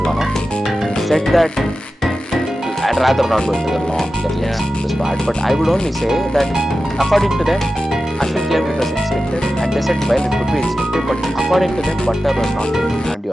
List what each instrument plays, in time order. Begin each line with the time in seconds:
Already playing: fingered electric bass G#1
0.05 grand piano G3 A#3 C4 C6, high bongo, high conga, long guiro
0.17 grand piano C#6, high bongo, high conga, claves
0.21 high timbale
0.26 grand piano C6
0.35 grand piano A#5, high bongo, high conga, short guiro
0.50 fingered electric bass G#2, grand piano G#5, high bongo, high conga, short guiro
0.65 grand piano G5, high bongo, high conga, low conga, high timbale, long guiro, claves
0.81 grand piano G3 A#3 C4 F5, high conga, low conga, high timbale
0.96 fingered electric bass G#2, grand piano D#5, high bongo, low bongo, high conga, low timbale, short guiro
1.11 grand piano C#5, high bongo, high conga, short guiro
1.26 fingered electric bass G#1, grand piano G#3 C4 D#4, low bongo, low conga, high timbale, long guiro, claves
1.57 fingered electric bass G#1, grand piano G#3 C4 D#4, low bongo, low conga, high timbale, long guiro, claves
2.02 fingered electric bass F2, grand piano C4 D#4 F4, low bongo, low conga, high timbale, long guiro, claves
2.32 fingered electric bass F2, grand piano C4 D#4 F4, low bongo, low conga, high timbale, long guiro, claves
2.47 grand piano C#3 G#3 C4 F5, cowbell, high conga, low agogo, long guiro
2.63 grand piano G5, high conga, low agogo
2.77 grand piano G#5, cowbell, high conga, low agogo, short guiro
2.93 fingered electric bass F2, grand piano A#5, cowbell, high conga, short guiro
3.07 grand piano G#5, cowbell, high conga, low conga, low agogo, long guiro
3.22 grand piano A#5, high conga, low agogo
3.38 fingered electric bass D#2, grand piano G5, cowbell, high conga, low timbale, short guiro
3.53 grand piano F5, cowbell, high conga, low agogo, short guiro
3.67 grand piano F3 F#3 C#4 F#5, cowbell, high conga, low agogo, long guiro
3.84 high conga
3.99 cowbell, high conga, low agogo, short guiro
4.14 fingered electric bass G#1, high conga, low agogo, short guiro
4.29 grand piano C3 F#3 A#3, cowbell, high conga, long guiro
4.45 cowbell, high conga
4.59 fingered electric bass C#2, cowbell, high conga, low agogo, short guiro
4.75 cowbell, high conga, short guiro
4.89 grand piano D#3 F3 A#3, cowbell, high conga, low agogo, long guiro
5.05 high conga, low agogo
5.19 cowbell, high conga, low agogo, short guiro
5.34 fingered electric bass C#2, cowbell, high conga, short guiro
5.49 cowbell, high conga, low conga, low agogo, long guiro
5.64 grand piano D#3 F3 A#3, high conga, low conga, low agogo
5.80 fingered electric bass A#1, cowbell, high conga, short guiro
5.95 cowbell, high conga, low agogo, short guiro
6.09 grand piano C#3 G#3 C4 G#5, cowbell, high conga, low agogo, long guiro
6.25 grand piano C5, high conga
6.40 grand piano F5, cowbell, high conga, low agogo, short guiro
6.50 high conga
6.55 fingered electric bass D#2, grand piano G#5, low agogo, short guiro
6.70 grand piano C#3 F3 G3 C4 G5, cowbell, low conga, long guiro
6.85 fingered electric bass A#1, grand piano A#5, cowbell
6.90 low conga
7.00 fingered electric bass G#1, grand piano C#6, cowbell, low agogo, short guiro
7.15 grand piano B5, cowbell, short guiro
7.21 low conga
7.29 grand piano F3 A#3 C4 C6, cowbell, high conga, low agogo, long guiro
7.46 grand piano A#5, high conga, low agogo, claves
7.60 grand piano G#5, cowbell, high conga, low agogo, short guiro
7.75 fingered electric bass D#2, grand piano G5, cowbell, high conga, short guiro
7.91 grand piano F5, cowbell, high conga, low conga, low agogo, long guiro, claves
8.07 grand piano G#4, low agogo
8.21 fingered electric bass D#2, grand piano C5, cowbell, high conga, low timbale, short guiro
8.36 grand piano D#5, cowbell, high conga, low agogo, short guiro
8.50 grand piano F#3 A3 C#4 C#5, cowbell, high conga, low agogo, long guiro, claves
8.65 grand piano D5, high conga
8.81 grand piano D#5, cowbell, high conga, low agogo, short guiro
8.96 fingered electric bass G#1, grand piano E5, high conga, low agogo, short guiro, claves
9.10 grand piano F#3 A#3 C4 F5, cowbell, high conga, long guiro
9.27 fingered electric bass C2, grand piano G#4, cowbell, high conga
9.42 fingered electric bass C#2, grand piano C5, cowbell, high conga, low timbale, low agogo, short guiro, claves
9.57 grand piano E5, cowbell, high conga, short guiro
9.72 grand piano E3 B3 D#4, cowbell, high conga, low agogo, long guiro
9.87 high conga, low agogo, claves
10.01 cowbell, high conga, low agogo, short guiro
10.17 fingered electric bass C#2, grand piano F#5, cowbell, high conga, short guiro
10.32 grand piano E5, cowbell, high conga, low conga, low agogo, long guiro, claves
10.47 grand piano E3 B3 D#4 G#5, high conga, low conga, low agogo
10.63 fingered electric bass A#1, grand piano B5, cowbell, high conga, low timbale, short guiro
10.78 grand piano D#6, cowbell, high conga, low agogo, short guiro
10.92 grand piano C#3 G#3 C4 C#6, cowbell, high conga, high timbale, low agogo, long guiro, claves
11.07 grand piano C6, high conga, high timbale
11.23 grand piano A#5, cowbell, high conga, high timbale, low agogo, short guiro
11.38 fingered electric bass D#2, grand piano G#5, high conga, high timbale, low agogo, short guiro, claves
11.52 grand piano F3 G3 C#4 G5, cowbell, high conga, low timbale, long guiro
11.68 fingered electric bass A#1, cowbell, high conga, low timbale
11.83 fingered electric bass G#1, cowbell, high conga, low agogo, short guiro, claves
11.98 cowbell, high conga, low timbale, short guiro
12.14 cowbell, high conga, low agogo, long guiro
12.29 high conga, low agogo, claves
12.36 grand piano A#3 C4 G4
12.44 cowbell, high conga, low agogo, short guiro
12.59 fingered electric bass D#2, alto flute A4, cowbell, high conga, short guiro
12.74 alto flute A#4, cowbell, high conga, low conga, low agogo, long guiro, claves
12.82 grand piano A#3 C4 G4
12.90 alto flute G#4, high conga, low conga, low agogo
13.04 fingered electric bass D#2, alto flute G4, cowbell, high conga, short guiro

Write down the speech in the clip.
law said that I'd rather not go into the law. Let, let's Yeah. skip this part. But I would only say that according to them, Ashwin claimed it was instinctive, and they said, well, it could be instinctive, but according to them, Buttler was not taking undue